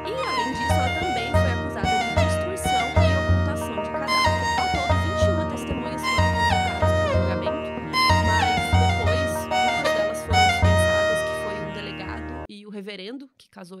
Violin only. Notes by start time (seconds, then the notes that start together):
0.18 D#6
0.24 C6
0.39 A#5
0.55 A#5
0.71 F#5
0.87 F5
1.03 F#5
1.19 F5
1.35 D#5
1.85 F#5
2.01 F5
2.17 D#5
2.65 F#5
2.80 F5
2.95 D#5
4.08 C6
4.25 A#5
4.42 A#5
4.58 F#5
4.75 F5
4.91 D#5
6.04 C6
6.19 A#5
6.36 A#5
6.53 F#5
6.67 F5
6.83 D#5
7.12 C5
7.94 C6
8.10 A#5
8.26 A#5
8.43 F#5
8.58 F5
8.74 F#5
8.90 F5
9.06 D#5
9.52 F#5
9.69 F5
9.84 D#5
10.33 F#5
10.49 F5
10.64 D#5